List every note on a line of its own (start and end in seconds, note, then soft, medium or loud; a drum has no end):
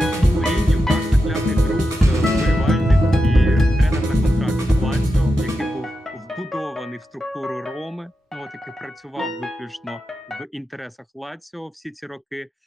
0.00 0.17 D#4 medium
0.00 0.18 F#4 medium
0.00 0.18 B4 medium
0.00 0.43 B4 medium
0.00 0.41 G#5 loud
0.00 closed hi-hat medium
0.00 low conga medium
0.13 cross-stick medium
0.13 closed hi-hat medium
0.22 0.44 E2 loud
0.22 kick loud
0.22 closed hi-hat medium
0.34 0.41 E4 medium
0.34 0.42 G#4 medium
0.34 0.42 B4 medium
0.44 0.59 E4 medium
0.44 0.60 G#4 medium
0.44 0.60 B4 medium
0.44 0.87 D#5 medium
0.44 0.86 B5 loud
0.44 cross-stick medium
0.44 closed hi-hat medium
0.56 0.78 E3 medium
0.56 closed hi-hat medium
0.67 0.81 E4 medium
0.67 0.82 G#4 medium
0.67 0.82 B4 medium
0.67 kick medium
0.67 closed hi-hat medium
0.67 low conga medium
0.79 1.65 E2 medium
0.87 1.10 E4 medium
0.87 1.10 G#4 medium
0.87 3.32 D#5 medium
0.87 3.30 B5 loud
0.87 cross-stick medium
0.87 closed hi-hat medium
0.87 high conga medium
0.87 low conga medium
0.91 1.11 B4 medium
1.02 closed hi-hat medium
1.12 kick loud
1.12 closed hi-hat medium
1.24 1.30 E4 medium
1.24 1.31 G#4 medium
1.24 1.31 B4 medium
1.34 1.48 E4 medium
1.34 1.49 G#4 medium
1.34 1.49 B4 medium
1.34 2.27 D#5 medium
1.34 cross-stick medium
1.34 closed hi-hat medium
1.46 closed hi-hat medium
1.46 high conga medium
1.56 1.64 E4 medium
1.56 1.64 G#4 medium
1.56 1.65 B4 medium
1.56 kick medium
1.56 closed hi-hat medium
1.68 1.95 E4 medium
1.68 1.95 G#4 medium
1.68 1.96 B4 loud
1.79 closed hi-hat medium
1.79 low conga medium
1.91 cross-stick medium
1.91 closed hi-hat medium
2.01 2.23 E2 loud
2.01 kick loud
2.01 snare medium
2.12 2.19 E4 medium
2.12 2.20 G#4 medium
2.12 2.20 B4 medium
2.12 snare medium
2.22 2.37 E4 medium
2.22 2.37 G#4 medium
2.22 2.38 C#5 medium
2.22 2.65 E5 medium
2.22 snare medium
2.22 high conga medium
2.34 2.56 E3 medium
2.34 snare medium
2.45 2.59 E4 medium
2.45 2.60 G#4 medium
2.45 2.60 B4 medium
2.45 kick medium
2.45 high tom medium
2.45 low conga medium
2.57 3.10 E2 medium
2.57 high tom medium
2.67 2.88 E4 medium
2.67 2.89 G#4 medium
2.67 2.89 B4 loud
2.67 3.15 E5 medium
2.67 high tom medium
2.67 high conga medium
2.67 low conga medium
2.80 mid tom medium
2.80 high conga medium
2.90 kick loud
2.90 mid tom medium
3.01 3.08 E4 medium
3.01 3.09 G#4 medium
3.01 3.09 B4 medium
3.01 mid tom medium
3.12 3.33 G#2 medium
3.12 3.27 E4 medium
3.12 3.27 G#4 medium
3.12 3.28 B4 medium
3.12 3.58 G#5 loud
3.12 mid tom medium
3.12 low conga medium
3.25 mid tom medium
3.25 high conga medium
3.34 3.56 F#2 medium
3.34 3.42 E4 medium
3.34 3.42 G#4 medium
3.34 3.43 B4 medium
3.34 kick medium
3.34 mid tom medium
3.45 3.73 E4 medium
3.45 3.73 G#4 medium
3.45 3.74 B4 loud
3.45 floor tom medium
3.56 3.77 E2 medium
3.56 3.80 G#5 medium
3.56 floor tom loud
3.56 low conga medium
3.70 floor tom medium
3.80 4.13 E2 medium
3.80 kick loud
3.80 closed hi-hat medium
3.91 3.98 E4 medium
3.91 3.98 G#4 medium
3.91 3.98 B4 medium
3.91 cross-stick medium
4.02 4.16 E4 medium
4.02 4.17 G#4 medium
4.02 4.17 B4 medium
4.02 closed hi-hat medium
4.14 4.88 B1 medium
4.14 closed hi-hat medium
4.14 high conga medium
4.23 4.38 E4 medium
4.23 4.38 G#4 medium
4.23 4.39 B4 medium
4.23 kick medium
4.23 closed hi-hat medium
4.37 high conga medium
4.46 4.61 E4 medium
4.46 4.61 G#4 medium
4.46 4.62 B4 medium
4.46 closed hi-hat medium
4.46 low conga medium
4.59 cross-stick medium
4.59 closed hi-hat medium
4.68 4.76 E4 medium
4.68 4.77 G#4 medium
4.68 4.77 B4 medium
4.68 kick loud
4.68 closed hi-hat medium
4.81 5.01 E4 medium
4.81 5.02 G#4 medium
4.81 5.02 B4 medium
4.81 high conga medium
4.92 5.13 B1 medium
4.92 cross-stick medium
4.92 closed hi-hat medium
5.03 closed hi-hat medium
5.03 low conga medium
5.14 5.36 C#2 medium
5.14 5.28 E4 medium
5.14 5.29 G#4 medium
5.14 5.29 B4 medium
5.14 kick medium
5.14 closed hi-hat medium
5.26 high conga medium
5.37 5.58 E4 medium
5.37 5.58 G#4 medium
5.37 5.58 B4 medium
5.37 closed hi-hat medium
5.37 low conga medium
5.48 cross-stick medium
5.48 closed hi-hat medium
5.48 high conga medium
5.58 9.14 D#4 medium
5.58 9.15 F#4 soft
5.58 5.83 G#5 medium
5.62 9.16 B4 medium
5.84 6.06 F#5 medium
6.06 6.28 E5 medium
6.30 6.51 D#5 medium
6.52 6.74 C#5 medium
6.76 7.20 D#5 medium
7.21 7.42 C#5 medium
7.43 7.53 C#5 medium
7.66 8.33 D#5 medium
8.32 8.38 F#5 medium
8.40 8.45 F#5 soft
8.46 8.52 F#5 medium
8.54 8.60 F#5 soft
8.62 8.68 F#5 medium
8.69 8.75 F#5 soft
8.77 8.83 F#5 medium
8.85 8.90 F#5 soft
9.16 10.45 E4 medium
9.16 10.45 G#4 soft
9.16 10.45 B4 medium
9.16 9.42 A#5 medium
9.43 9.84 G#5 medium
9.87 10.10 E5 medium
10.09 10.30 D#5 medium
10.31 10.45 F#5 medium